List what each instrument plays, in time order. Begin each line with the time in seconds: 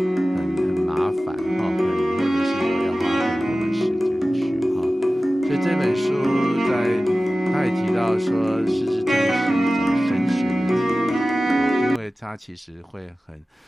Already playing: upright bass F#1, cello F#3, kalimba F#4
0.17 upright bass C#2, kalimba C#4
0.38 kalimba E4
0.57 upright bass F#1, kalimba F#4
0.77 kalimba F#4
0.97 upright bass F#1, kalimba F#4
1.18 kalimba D#4
1.38 upright bass C#2, cello F#3, kalimba E4
1.59 kalimba E4
1.78 upright bass F#1, cello A#3, kalimba F#4
1.99 kalimba F#4
2.18 upright bass C#2, kalimba C#4, cello C#4
2.40 kalimba E4
2.59 upright bass F#1, cello A#3, kalimba F#4
2.81 kalimba F#4
2.90 cello A#3
2.99 upright bass G#1, cello C#4, kalimba E4
3.20 cello B3, kalimba D#4
3.41 upright bass B1, cello G#3, kalimba E4
3.61 kalimba E4
3.81 upright bass G#1, kalimba F#4
4.01 kalimba F#4
4.21 upright bass B1, kalimba C#4
4.42 kalimba E4
4.62 upright bass G#1, kalimba F#4
4.83 kalimba F#4
5.03 upright bass B1, kalimba F#4
5.23 kalimba C#4
5.43 upright bass F#2, cello F#3, kalimba D#4
5.63 kalimba D#4
5.84 upright bass B1, cello G#3, kalimba F#4
6.04 kalimba F#4
6.23 upright bass F#2, cello A#3, kalimba C#4
6.44 kalimba E4
6.56 cello A#3
6.64 upright bass G#1, cello G#3, kalimba F#4
6.85 kalimba F#4
7.05 upright bass F#1, cello F#3, kalimba F#4
7.27 kalimba D#4
7.46 upright bass C#2, kalimba E4
7.67 kalimba E4
7.86 upright bass F#1, kalimba F#4
8.08 kalimba F#4
8.27 upright bass C#2, kalimba C#4
8.48 kalimba E4
8.67 upright bass F#1, kalimba F#4
8.87 kalimba F#4
9.07 upright bass B1, cello C#4, kalimba D#4
9.27 cello B3, kalimba D#4
9.47 upright bass F#2, cello A#3, kalimba C#4
9.67 kalimba D#4
9.87 upright bass B1, cello G#3, kalimba C#4
10.08 cello F#3, kalimba B3
10.27 upright bass F#2, kalimba B3
10.50 kalimba D#4
10.67 upright bass B1, cello A#3, kalimba F#4
10.89 kalimba E4
11.08 upright bass F#1, cello B3, kalimba D#4
11.29 kalimba D#4
11.49 upright bass C#2, kalimba C#4, vibraphone G#4
11.69 kalimba D#4, vibraphone F#4
11.90 upright bass F#1, kalimba C#4